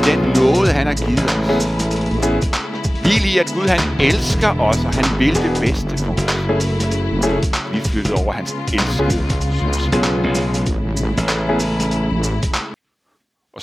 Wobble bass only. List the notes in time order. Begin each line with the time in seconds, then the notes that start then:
0.66 A1
2.11 A1
3.78 D2
4.92 G#1
5.66 F#1
7.11 F#1
8.79 B1
8.99 C#2
9.61 C#2
10.67 A1
12.11 A1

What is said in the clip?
den nåde, han har givet os. Hvile i, at Gud han elsker os, og han vil det bedste for os. Vi er flyttet over hans elskede søns rige. Og